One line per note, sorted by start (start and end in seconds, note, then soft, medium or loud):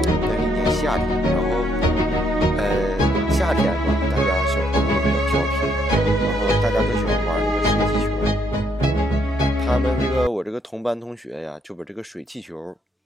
0.00 0.10 C#2 medium
0.00 1.50 F#4 soft
0.00 0.33 E5 soft
0.00 1.50 F#5 medium
0.00 0.34 E6 medium
0.07 3.02 D#1 medium
0.07 0.14 D#2 medium
0.07 0.15 D#2 medium
0.07 2.82 A#2 medium
0.07 0.17 D#3 medium
0.07 2.82 F#3 medium
0.07 0.14 F#3 medium
0.07 3.00 A#3 medium
0.07 2.83 A#3 medium
0.07 3.00 D#4 medium
0.07 1.25 D#4 medium
0.07 3.00 F#4 medium
0.07 2.83 F#4 medium
0.07 0.15 A#4 medium
0.07 0.14 D#5 medium
0.07 3.00 F#5 medium
0.22 0.29 D#2 medium
0.22 0.28 F#3 soft
0.22 0.31 A#3 medium
0.22 0.29 D#4 medium
0.22 0.28 F#4 medium
0.36 0.44 D#2 medium
0.36 0.43 F#3 medium
0.36 0.46 F#3 medium
0.36 0.43 F#4 medium
0.36 0.43 A#4 medium
0.66 0.73 D#2 medium
0.66 0.75 D#3 medium
0.66 0.72 F#3 medium
0.66 0.72 A#4 medium
0.66 0.72 D#5 medium
0.95 1.02 D#2 medium
0.95 1.02 F#3 medium
0.95 1.05 D#4 medium
0.95 1.01 F#4 medium
0.95 1.02 A#4 medium
1.10 1.17 D#2 medium
1.10 1.16 F#3 medium
1.10 1.16 D#4 medium
1.10 1.19 D#4 medium
1.10 1.16 F#4 medium
1.23 1.31 D#2 medium
1.23 1.32 D#2 medium
1.23 1.34 D#3 medium
1.23 1.31 F#3 medium
1.23 1.83 C#4 medium
1.23 2.96 C#4 soft
1.23 1.29 A#4 medium
1.23 2.96 C#5 medium
1.23 1.30 D#5 medium
1.82 1.89 D#2 medium
1.82 1.90 D#2 medium
1.82 1.92 D#3 medium
1.82 1.89 F#3 medium
1.82 3.00 D#4 loud
1.82 1.89 A#4 medium
1.82 1.88 D#5 medium
1.97 2.05 D#2 medium
1.97 2.04 F#3 medium
1.97 2.06 A#3 medium
1.97 2.03 D#4 medium
1.97 2.04 F#4 medium
2.12 2.18 D#2 medium
2.12 2.19 D#2 medium
2.12 2.21 F#3 medium
2.12 2.19 F#3 medium
2.12 2.19 F#4 medium
2.12 2.18 A#4 medium
2.41 2.47 D#2 medium
2.41 2.49 D#2 medium
2.41 2.50 D#3 medium
2.41 2.48 F#3 medium
2.41 4.13 A#4 medium
2.41 2.48 A#4 medium
2.41 2.48 D#5 medium
2.70 2.76 D#2 medium
2.70 2.78 D#2 medium
2.70 2.77 F#3 medium
2.70 2.79 D#4 medium
2.70 2.76 F#4 medium
2.70 2.76 A#4 medium
2.99 3.06 C#2 medium
2.99 5.93 C#2 medium
2.99 3.07 C#2 medium
2.99 3.08 C#3 medium
2.99 3.20 C#3 medium
2.99 3.20 E3 medium
2.99 3.06 G#3 medium
2.99 8.81 G#3 medium
2.99 3.21 G#3 medium
2.99 5.92 C#4 medium
2.99 4.14 E4 loud
2.99 8.81 G#4 medium
2.99 3.21 G#4 medium
2.99 3.06 C#5 medium
2.99 5.91 E5 medium
2.99 3.06 G#5 medium
3.14 3.21 C#2 medium
3.14 3.23 G#3 medium
3.14 3.20 G#3 medium
3.14 3.21 E4 soft
3.14 3.20 C#5 medium
3.28 3.35 C#2 medium
3.28 3.36 C#2 medium
3.28 3.38 E3 medium
3.28 3.34 G#3 medium
3.28 3.36 G#4 medium
3.28 3.34 E5 medium
3.58 3.64 C#2 medium
3.58 3.67 C#3 medium
3.58 3.64 G#3 medium
3.58 3.64 C#5 medium
3.58 3.64 G#5 medium
3.87 3.93 C#2 medium
3.87 3.94 C#2 medium
3.87 3.93 G#3 medium
3.87 3.96 C#4 medium
3.87 3.94 G#4 medium
3.87 3.93 E5 medium
4.01 4.09 C#2 medium
4.01 4.07 G#3 medium
4.01 4.10 C#4 medium
4.01 4.08 E4 medium
4.01 4.08 C#5 medium
4.16 4.22 C#2 medium
4.16 4.23 C#2 medium
4.16 4.25 C#3 medium
4.16 4.22 G#3 medium
4.16 4.59 C#5 loud
4.16 4.22 C#5 medium
4.16 4.22 G#5 medium
4.61 4.75 B4 medium
4.74 4.80 C#2 medium
4.74 4.81 C#2 medium
4.74 4.95 C#3 medium
4.74 4.84 C#3 medium
4.74 4.95 E3 medium
4.74 4.95 G#3 medium
4.74 4.81 G#3 medium
4.74 4.95 G#4 medium
4.74 4.80 C#5 medium
4.74 5.89 C#5 loud
4.74 4.81 G#5 medium
4.89 4.95 C#2 medium
4.89 4.95 G#3 medium
4.89 4.98 G#3 medium
4.89 4.95 E4 medium
4.89 4.95 C#5 medium
5.04 5.10 C#2 medium
5.04 5.13 E3 medium
5.04 5.10 G#3 medium
5.04 5.10 G#4 medium
5.04 5.10 E5 medium
5.33 5.39 C#2 medium
5.33 5.40 C#2 medium
5.33 5.42 C#3 medium
5.33 5.39 G#3 medium
5.33 5.40 C#5 medium
5.33 5.39 G#5 medium
5.62 5.68 C#2 medium
5.62 5.69 C#2 medium
5.62 5.69 G#3 medium
5.62 5.71 C#4 medium
5.62 5.68 G#4 medium
5.62 5.68 E5 medium
5.90 8.84 G#1 medium
5.90 5.97 G#1 medium
5.90 5.98 G#1 medium
5.90 6.12 G#2 medium
5.90 6.12 D#3 medium
5.90 6.00 G#3 medium
5.90 6.12 G#3 medium
5.90 5.98 G#3 medium
5.90 8.83 D#4 medium
5.90 6.11 G#4 medium
5.90 7.08 B4 loud
5.90 8.83 D#5 medium
5.90 5.97 D#5 medium
5.90 5.96 G#5 medium
6.06 6.12 G#1 medium
6.06 6.12 G#3 soft
6.06 6.15 D#4 medium
6.06 6.12 G#4 medium
6.06 6.12 B4 medium
6.20 6.26 G#1 medium
6.20 6.27 G#1 medium
6.20 6.26 G#3 medium
6.20 6.29 B3 medium
6.20 6.27 B4 medium
6.20 6.26 D#5 medium
6.48 6.55 G#1 medium
6.48 6.56 G#1 medium
6.48 6.58 G#3 medium
6.48 6.56 G#3 medium
6.48 6.54 D#5 medium
6.48 6.56 G#5 medium
6.77 6.85 G#1 medium
6.77 6.84 G#3 medium
6.77 6.86 G#4 medium
6.77 6.84 B4 medium
6.77 6.84 D#5 medium
6.92 6.99 G#1 medium
6.92 6.99 G#3 medium
6.92 7.01 G#4 medium
6.92 7.00 G#4 medium
6.92 6.98 B4 medium
7.07 7.13 G#1 medium
7.07 7.14 G#1 medium
7.07 7.16 G#3 medium
7.07 7.13 G#3 medium
7.07 8.53 G#4 loud
7.07 7.14 D#5 medium
7.07 7.13 G#5 medium
7.36 9.07 D#4 soft
7.36 9.07 D#5 medium
7.64 7.71 G#1 medium
7.64 7.72 G#1 medium
7.64 7.86 G#2 medium
7.64 7.86 D#3 medium
7.64 7.74 G#3 medium
7.64 7.71 G#3 medium
7.64 7.86 G#3 medium
7.64 7.86 G#4 medium
7.64 7.71 D#5 medium
7.64 7.72 G#5 medium
7.79 7.86 G#1 medium
7.79 7.85 G#3 medium
7.79 7.88 D#4 medium
7.79 7.86 G#4 medium
7.79 7.86 B4 medium
7.94 8.00 G#1 medium
7.94 8.01 G#1 medium
7.94 8.00 G#3 soft
7.94 8.03 B3 medium
7.94 8.01 B4 medium
7.94 8.00 D#5 medium
8.22 8.30 G#1 medium
8.22 8.28 G#3 medium
8.22 8.32 G#3 medium
8.22 8.31 D#5 medium
8.22 8.30 G#5 medium
8.52 8.59 G#1 medium
8.52 8.59 G#3 medium
8.52 8.61 G#4 medium
8.52 8.59 B4 medium
8.52 8.59 D#5 medium
8.80 8.88 C#2 medium
8.80 10.27 C#2 medium
8.80 9.02 G#2 medium
8.80 8.90 C#3 medium
8.80 9.02 E3 medium
8.80 8.87 G#3 medium
8.80 9.02 G#3 medium
8.80 10.27 G#3 medium
8.80 10.27 C#4 medium
8.80 9.95 C#4 medium
8.80 9.01 G#4 medium
8.80 10.27 G#4 medium
8.80 10.27 E5 medium
8.80 8.89 E5 medium
8.80 8.89 G#5 medium
8.96 9.02 C#2 medium
8.96 9.02 G#3 soft
8.96 9.05 G#3 medium
8.96 9.04 G#4 medium
8.96 9.03 C#5 soft
9.10 9.16 C#2 medium
9.10 9.17 C#2 medium
9.10 9.20 E3 medium
9.10 9.17 G#3 soft
9.10 9.17 C#5 soft
9.10 9.17 E5 soft
9.40 9.46 C#2 medium
9.40 9.49 C#3 medium
9.40 9.46 G#3 medium
9.40 9.46 E5 medium
9.40 9.46 G#5 medium
9.69 9.75 C#2 medium
9.69 9.76 G#3 medium
9.69 9.78 C#4 medium
9.69 9.77 C#5 soft
9.69 9.75 E5 soft
9.84 9.90 C#2 soft
9.84 9.90 G#3 soft
9.84 9.93 C#4 medium
9.84 9.91 G#4 medium
9.84 9.90 C#5 soft
9.98 10.04 C#2 medium
9.98 10.05 C#2 medium
9.98 10.07 C#3 medium
9.98 10.04 G#3 medium
9.98 10.27 G#4 medium
9.98 10.06 E5 medium
9.98 10.05 G#5 medium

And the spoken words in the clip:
那是一年夏天，然后，呃，夏天嘛，大家小朋友都比较调皮，然后大家都喜欢玩那个水气球。他们这个我这个同班同学呀，就把这个水气球